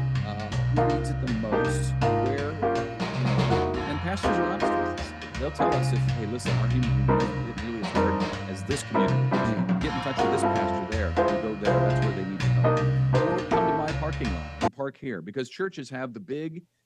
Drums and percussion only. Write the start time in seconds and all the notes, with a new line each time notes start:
0.15 ride
0.39 ride
0.52 hi-hat pedal, ride
0.76 ride
0.89 ride
1.27 hi-hat pedal, ride
1.64 ride
2.01 hi-hat pedal, ride
2.26 ride
2.38 ride
2.75 hi-hat pedal, ride
3.00 snare, ride
3.12 snare
3.25 snare
3.37 snare
3.50 snare, hi-hat pedal
3.74 kick, crash
4.23 hi-hat pedal, ride
4.60 ride
4.97 hi-hat pedal, ride
5.21 ride
5.34 ride
5.72 hi-hat pedal, ride
5.95 ride
6.08 ride
6.46 snare, hi-hat pedal, ride
6.70 kick, ride
6.83 ride
7.20 hi-hat pedal, ride
7.58 ride
7.82 snare
7.95 hi-hat pedal, ride
8.20 snare, ride
8.33 ride
8.71 hi-hat pedal, ride
9.08 ride
9.32 snare
9.44 hi-hat pedal
9.57 high tom
9.69 high tom
9.81 kick, crash
10.19 hi-hat pedal, ride
10.55 ride
10.92 hi-hat pedal, ride
11.16 ride
11.28 ride
11.65 hi-hat pedal, ride
11.90 kick, ride
12.02 ride
12.40 hi-hat pedal, ride
12.77 ride
13.15 hi-hat pedal, ride
13.38 ride
13.51 ride
13.88 hi-hat pedal, ride
14.12 ride
14.24 ride
14.61 hi-hat pedal, ride